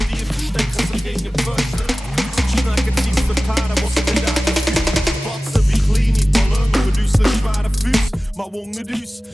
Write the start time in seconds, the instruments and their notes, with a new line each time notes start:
Already playing: 808-style bass G1
0.19 closed hi-hat
0.39 closed hi-hat
0.59 snare, closed hi-hat
0.79 snare, closed hi-hat
0.99 closed hi-hat
1.19 closed hi-hat
1.38 snare, closed hi-hat
1.42 closed hi-hat
1.45 closed hi-hat
1.58 snare, closed hi-hat
1.78 closed hi-hat
1.89 snare
1.98 closed hi-hat
2.18 snare, closed hi-hat
2.38 808-style bass B1, snare, closed hi-hat
2.58 snare, closed hi-hat
2.77 snare, closed hi-hat
2.97 snare, closed hi-hat
3.01 closed hi-hat
3.04 closed hi-hat
3.17 snare, closed hi-hat
3.37 snare, closed hi-hat
3.57 snare, closed hi-hat
3.77 snare, closed hi-hat
3.97 snare, closed hi-hat
4.07 snare
4.16 snare, closed hi-hat
4.27 snare
4.36 snare, closed hi-hat
4.47 snare
4.56 snare, closed hi-hat
4.60 closed hi-hat
4.63 closed hi-hat
4.67 snare
4.76 snare, closed hi-hat
4.87 snare
4.96 snare, closed hi-hat
5.07 snare
5.16 high tom
5.27 high tom
5.46 mid tom
5.55 808-style bass G1, kick, closed hi-hat, crash
5.75 closed hi-hat
5.95 closed hi-hat
6.15 closed hi-hat
6.19 closed hi-hat
6.22 closed hi-hat
6.35 snare, closed hi-hat
6.55 closed hi-hat
6.75 snare, closed hi-hat
6.95 closed hi-hat
7.14 kick, closed hi-hat
7.25 snare
7.34 closed hi-hat
7.54 closed hi-hat
7.74 closed hi-hat
7.78 closed hi-hat
7.81 closed hi-hat
7.94 snare, closed hi-hat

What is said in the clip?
Tiere verstecken sich hinter die Pfosten. Die Schnecken ziehen es dorthin, wo sie den Regen führt, platzen wie kleine Ballone unter unseren schweren Füßen, mal unter uns.